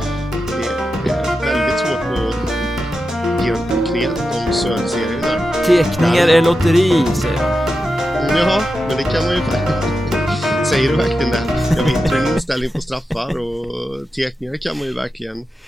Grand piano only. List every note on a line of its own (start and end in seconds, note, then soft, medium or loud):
0.01 0.27 D3 medium
0.01 0.27 D4 medium
0.32 0.57 F3 medium
0.32 0.58 F4 soft
0.62 0.75 D4 medium
0.62 0.76 D5 medium
0.78 1.04 G3 medium
0.78 1.04 G4 medium
1.08 1.34 D#4 medium
1.08 1.34 D#5 medium
1.39 1.65 A#3 medium
1.39 1.65 A#4 medium
1.70 1.83 A3 medium
1.70 1.83 A4 medium
1.86 1.99 F4 medium
1.86 1.99 F5 medium
2.01 2.26 C#4 medium
2.01 2.27 C#5 medium
2.32 2.45 A#3 medium
2.32 2.45 A#4 medium
2.47 2.72 A#2 medium
2.47 2.72 A#3 medium
2.78 3.03 D3 medium
2.78 3.03 D4 medium
3.09 3.21 A#3 medium
3.09 3.21 A#4 medium
3.23 3.48 F3 medium
3.23 3.49 F4 medium
3.54 3.79 A#3 medium
3.54 3.80 A#4 medium
3.85 4.10 F3 medium
3.85 4.10 F4 medium
4.16 4.29 D3 medium
4.16 4.29 D4 medium
4.30 4.43 A#3 medium
4.30 4.44 A#4 medium
4.46 4.71 F3 medium
4.46 4.71 F4 medium
4.77 4.90 A#3 medium
4.77 4.90 A#4 medium
4.92 5.17 A#2 medium
4.92 5.17 A#3 medium
4.92 5.17 A#4 medium
5.24 5.49 D#3 medium
5.24 5.49 D4 medium
5.24 5.49 D#4 medium
5.54 5.66 A#2 medium
5.54 5.66 A#3 medium
5.54 5.67 A#4 medium
5.69 5.94 D#3 medium
5.69 5.94 D4 medium
5.69 5.94 D#4 medium
5.99 6.24 B2 medium
5.99 6.24 B3 medium
5.99 6.25 B4 medium
6.30 6.55 B2 medium
6.30 6.55 B3 medium
6.30 6.55 B4 medium
6.60 6.85 D3 medium
6.60 6.85 D4 medium
6.60 6.86 F4 medium
6.90 7.03 B2 medium
6.90 7.03 B3 medium
6.90 7.04 B4 medium
7.06 7.31 D3 medium
7.06 7.31 D4 medium
7.06 7.32 F4 medium
7.37 7.62 C3 medium
7.37 7.62 C4 medium
7.37 7.62 C5 medium
7.68 7.93 D#3 medium
7.68 7.93 D#4 medium
7.68 7.93 G4 medium
7.98 8.11 C3 medium
7.98 8.11 C4 medium
7.98 8.11 C5 medium
8.14 8.39 D#3 medium
8.14 8.39 D#4 medium
8.14 8.39 G4 medium
8.44 8.69 C3 medium
8.44 8.69 C4 medium
8.44 8.69 C5 medium
8.75 9.00 C3 medium
8.75 9.00 C4 medium
8.75 9.00 C5 medium
9.05 9.30 D#3 medium
9.05 9.30 D#4 medium
9.05 9.31 F#4 medium
9.36 9.48 C3 medium
9.36 9.48 C4 medium
9.36 9.48 C5 medium
9.51 9.76 D#3 medium
9.51 9.77 D#4 medium
9.51 9.77 F#4 medium
9.82 10.07 A#2 medium
9.82 10.07 A#3 medium
9.82 10.07 A#4 medium
10.12 10.37 D3 medium
10.12 10.37 D4 medium
10.12 10.37 F4 medium
10.43 10.55 A#2 medium
10.43 10.55 A#3 medium
10.43 10.55 A#4 medium
10.57 10.82 D3 medium
10.57 10.83 D4 medium
10.57 10.83 F4 medium
10.88 11.13 A#2 medium
10.88 11.13 A#3 medium
10.88 11.13 A#4 medium
11.18 11.43 A#2 medium
11.18 11.44 A#3 medium
11.18 11.44 A#4 medium
11.48 11.73 D#3 medium
11.48 11.74 D#4 medium
11.48 11.74 F#4 medium
11.79 11.92 B2 medium
11.79 11.92 B3 medium
11.79 11.92 B4 medium
11.94 12.19 D#3 medium
11.94 12.20 D#4 medium
11.94 12.20 F#4 medium
12.25 12.41 A#2 medium
12.25 12.41 A#3 medium
12.25 12.41 A#4 medium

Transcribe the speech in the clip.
det är väldigt svårt att ge något konkret om Söderserien här. Tekningar Där... är lotteri, säger jag. Ja, men det kan man ju Säger du verkligen det? Jag vet ju din inställning på straffar och tekningar kan man ju verkligen